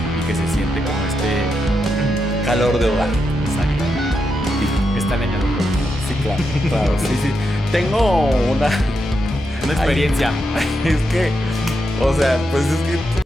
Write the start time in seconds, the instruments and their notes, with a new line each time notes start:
0.05 fingered electric bass E1, distorted electric guitar E2 E3
0.21 ride
0.54 fingered electric bass C#1, distorted electric guitar C#2 C#3, kick, ride
0.86 lead electric guitar E5 G#5, ride
1.19 lead electric guitar C#5 F#5, ride
1.51 lead electric guitar B4 E5, ride
1.67 fingered electric bass G#1, distorted electric guitar G#2 G#3, kick
1.84 lead electric guitar C#5, snare, ride
2.17 ride
2.49 ride
2.65 fingered electric bass C#1, distorted electric guitar C#2
2.81 fingered electric bass A1, distorted electric guitar A2 A3, kick, ride
3.14 fingered electric bass D1, distorted electric guitar D2 D3, kick, ride
3.46 fingered electric bass C#1, distorted electric guitar C#2 C#3, ride
3.62 fingered electric bass D1, distorted electric guitar D2 D3, kick
3.78 fingered electric bass E1, distorted electric guitar E2 E3, lead electric guitar E5, ride
3.94 fingered electric bass C#1, distorted electric guitar C#2 C#3, lead electric guitar F#5
4.11 fingered electric bass D1, distorted electric guitar D2 D3, kick, ride
4.15 lead electric guitar G#5
4.31 lead electric guitar B5
4.44 fingered electric bass C#1, distorted electric guitar C#2 C#3, snare, ride
4.49 lead electric guitar C#6
4.76 fingered electric bass G1, distorted electric guitar G2 G3, lead electric guitar C#6, kick, ride
5.09 fingered electric bass F#1, distorted electric guitar F#2 F#3, kick
5.41 fingered electric bass D1, distorted electric guitar D2 D3, kick
5.57 fingered electric bass F#1, distorted electric guitar F#2 F#3, snare
5.73 fingered electric bass C#1, distorted electric guitar C#2 C#3, kick, crash
6.06 crash
6.38 crash
6.70 crash
6.87 fingered electric bass G#1, distorted electric guitar G#2 G#3, kick
7.03 snare, crash
7.35 crash
7.67 crash
7.84 fingered electric bass C#1, distorted electric guitar C#2
7.99 fingered electric bass A1, distorted electric guitar A2 A3, kick, crash
8.32 fingered electric bass G#1, distorted electric guitar G#2 G#3, kick, crash
8.64 fingered electric bass G1, distorted electric guitar G2 G3, crash
8.80 fingered electric bass A1, distorted electric guitar A2 A3, kick
8.96 crash
9.12 fingered electric bass G#1, distorted electric guitar G#2 G#3, kick
9.28 fingered electric bass C#1, distorted electric guitar C#2, crash
9.61 fingered electric bass C#1, distorted electric guitar C#2 C#3, snare, crash
9.77 fingered electric bass E1, distorted electric guitar E2 E3, kick
9.94 crash
10.09 fingered electric bass C#1, distorted electric guitar C#2 C#3, kick
10.26 crash
10.41 fingered electric bass D1, distorted electric guitar D2 D3
10.58 crash
10.90 fingered electric bass A1, distorted electric guitar A2 A3, kick, crash
11.23 crash
11.55 crash
11.88 crash
12.04 fingered electric bass E2, distorted electric guitar E3 E4, kick
12.19 snare, crash
12.53 crash
12.85 crash
13.01 fingered electric bass A1, distorted electric guitar A#2
13.16 fingered electric bass F#2, distorted electric guitar F#3 F#4, kick, crash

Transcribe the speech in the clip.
y que se siente como este... Calor de hogar. Exactamente. Di. Esta leña de otro hogar. Sí, claro, claro. Sí, sí. Tengo una. Una experiencia. Es que, o sea, pues es que